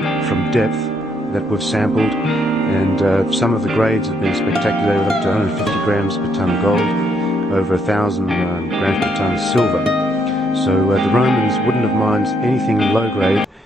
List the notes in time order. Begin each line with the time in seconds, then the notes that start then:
Already playing: D#3
0.01 D#3 A#3 C4 D4 G4
0.06 G4
1.97 D#3 A#3 C4 D4 G4
2.25 D#3 A#3 C4 D4
2.30 A#4
3.68 D#3 A#3 C4 D4 G4
4.23 D#3 A#3 C4 D4 F4
4.50 F3 A#3 C#4 D#4
4.55 G4 F5
5.10 D#5
5.59 D#5
5.67 C#5
6.47 F3 A#3 C#4 D#4 G4
6.73 F3 A#3 C#4 D#4
6.78 A#4
8.28 F3 A#3 C#4 D#4 G4
8.71 G#3 A#3 C4 D#4 G4 G5
8.85 G#3 A#3 C4 D#4 G4
8.96 G#3 A#3 C4
9.01 D#4 G4 F5
9.57 D#5
9.86 D#5
10.96 G#3 A#3 C4 D#4 G4
11.23 G#3 A#3 C4 D#4
11.28 G#4
12.79 G#3 A#3 C4 D#4 G4
13.21 G#3 A#3 C4 D#4 G4
13.35 G#3 A#3 C4 D#4 G4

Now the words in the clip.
from depth that we've sampled and uh, some of the grades have been spectacular with up to 150 grams per ton gold, over 1,000 um, grams per ton silver. So uh, the Romans wouldn't have mined anything low grade,